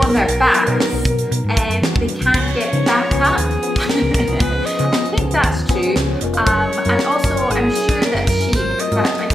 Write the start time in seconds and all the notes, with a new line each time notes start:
Already playing: A#4
0.02 B1 F#3 B3 D#4 G#4, kick, open hi-hat
0.09 A#4
0.16 A#1, closed hi-hat
0.28 B1, closed hi-hat
0.54 F#3 B3 D#4 A#4, closed hi-hat
0.66 B2 F#3 B3 D#4 A#4, closed hi-hat
0.80 snare
0.93 B1
1.05 B2, kick, closed hi-hat
1.19 closed hi-hat
1.31 B2, closed hi-hat
1.44 G#2
1.57 kick, closed hi-hat
1.69 F#2, closed hi-hat
1.82 E3 G3 D4 F#4, snare
1.95 E2, kick
2.08 closed hi-hat
2.21 C2, closed hi-hat
2.34 C#2 F3 B3 C#4 G#4 C#5, kick, crash
2.48 closed hi-hat
2.61 closed hi-hat
2.72 C#3 F3 B3 C#4 D#4, closed hi-hat
2.86 snare
3.10 C#2 F3 B3 C#4 G#4, kick, closed hi-hat
3.25 closed hi-hat
3.37 D#2 G#4, closed hi-hat
3.51 closed hi-hat
3.62 F3 B3 C#4 G#4, closed hi-hat
3.76 kick, snare, closed hi-hat
3.89 A#4, snare
4.02 C#2
4.14 B1 A#4, kick, closed hi-hat
4.27 C2 F3 B3 C#4 G#4, closed hi-hat
4.40 C#2 F3 B3 C#4 G#4 B4, kick, closed hi-hat
4.66 D#5, closed hi-hat
4.79 C#3 F3 B3 C#4 G#4, closed hi-hat
4.93 snare
5.06 closed hi-hat
5.18 C#2 F3 B3 C#4 G#4, kick, closed hi-hat
5.31 closed hi-hat
5.44 D#2, kick, closed hi-hat
5.69 F3 B3 C#4 G#4, kick, closed hi-hat
5.83 closed hi-hat
5.95 C#2 F4 B4, snare
6.08 G#4 C#5
6.21 F1 A#4 D#5, closed hi-hat
6.34 B4 F5, closed hi-hat
6.46 F#1 F#3 C#4 E4 A#4 C#5, kick, closed hi-hat
6.73 closed hi-hat
6.85 F#2 F#3 C#4 E4 A#4, closed hi-hat
6.99 snare
7.12 closed hi-hat
7.23 F#1 F#3 C#4 E4 A#4, kick, closed hi-hat
7.37 closed hi-hat
7.50 G#1 G#4, closed hi-hat
7.75 F#3 C#4 E4 G#4, closed hi-hat
7.89 kick, snare, closed hi-hat
8.02 A#4, snare
8.15 F#1, snare
8.27 F#2 A#4, kick, closed hi-hat
8.40 F#3 C#4 E4 A#4, closed hi-hat
8.52 G#1 F#3 C4 F4 A#4 C5, kick, closed hi-hat
8.79 D#5, closed hi-hat
8.91 G#2 F#3 C4 F4 A#4, closed hi-hat
9.05 snare
9.18 closed hi-hat
9.30 A#1 F#3, kick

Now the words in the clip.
on their backs, um, they can't get back up I think that's true. Um, and also, I'm sure that sheep, in fact, I